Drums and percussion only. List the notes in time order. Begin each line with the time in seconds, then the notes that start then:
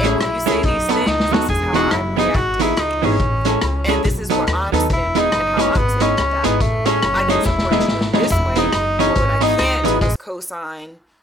0.04 closed hi-hat
0.21 cross-stick, closed hi-hat
0.48 closed hi-hat
0.63 kick, closed hi-hat
0.89 closed hi-hat
1.06 snare
1.20 snare
1.34 snare
1.48 kick, closed hi-hat
1.74 closed hi-hat
1.91 cross-stick, closed hi-hat
2.19 closed hi-hat
2.34 kick, closed hi-hat
2.60 closed hi-hat
2.77 cross-stick, closed hi-hat
3.03 open hi-hat
3.20 kick, closed hi-hat
3.45 closed hi-hat
3.61 cross-stick, closed hi-hat
3.89 closed hi-hat
4.04 kick, closed hi-hat
4.30 closed hi-hat
4.47 cross-stick, closed hi-hat
4.74 closed hi-hat
4.90 kick, closed hi-hat
5.15 closed hi-hat
5.32 cross-stick, closed hi-hat
5.59 closed hi-hat
5.75 kick, closed hi-hat
6.00 closed hi-hat
6.17 cross-stick, closed hi-hat
6.44 closed hi-hat
6.61 kick, closed hi-hat
6.86 closed hi-hat
7.02 cross-stick, closed hi-hat
7.30 closed hi-hat
7.45 kick, snare
7.59 snare
7.72 snare
7.80 snare
7.88 snare
8.01 snare
8.14 snare
8.22 snare
8.30 kick, closed hi-hat
8.56 closed hi-hat
8.72 cross-stick, closed hi-hat
9.00 closed hi-hat
9.15 kick, closed hi-hat
9.41 closed hi-hat
9.58 cross-stick, closed hi-hat
9.85 closed hi-hat
10.01 kick, closed hi-hat